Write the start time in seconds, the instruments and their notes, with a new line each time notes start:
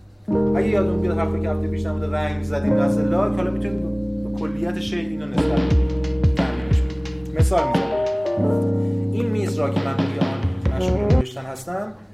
0.28 tine electric piano G#3 D#4
0.32 upright bass F1, tine electric piano G4 A#4
2.64 upright bass A#1, tine electric piano G#3 C#4
2.69 tine electric piano D#4 C5
5.34 upright bass C2, tine electric piano F3 D4, snare
5.39 tine electric piano D#4 A#4
5.57 snare
5.70 kick, closed hi-hat
5.89 closed hi-hat
6.04 closed hi-hat
6.23 kick, closed hi-hat
6.37 snare, closed hi-hat
6.71 kick, closed hi-hat
6.90 closed hi-hat
7.05 closed hi-hat
7.39 kick, closed hi-hat
7.58 tine electric piano D5 A#5, closed hi-hat
7.74 tine electric piano A#4 G5, snare, closed hi-hat
7.92 tine electric piano G4 D#5
8.07 closed hi-hat
8.26 tine electric piano F4 D5, closed hi-hat
8.37 tine electric piano G#2 F#3 B3
8.42 tine electric piano C#4 A4
8.50 tine electric piano A#4
9.76 snare
9.99 snare
10.21 snare
10.43 mid tom
10.65 floor tom
10.78 trombone F#3
10.88 floor tom
10.97 trombone G#3
11.08 upright bass F1, tine electric piano D#3 G3 A#3 G4, trombone C4, kick, closed hi-hat
11.16 tine electric piano G#3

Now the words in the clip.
اگه یادون بیاد حرفی که هفته پیش نمود رنگ زدیم نزد لاک حالا می‌تونید به کلیت شی اینو نسبت بدید تعمیمش بدید مثال می‌زنم. این میز را که من روی آن مشغول نوشتن هستم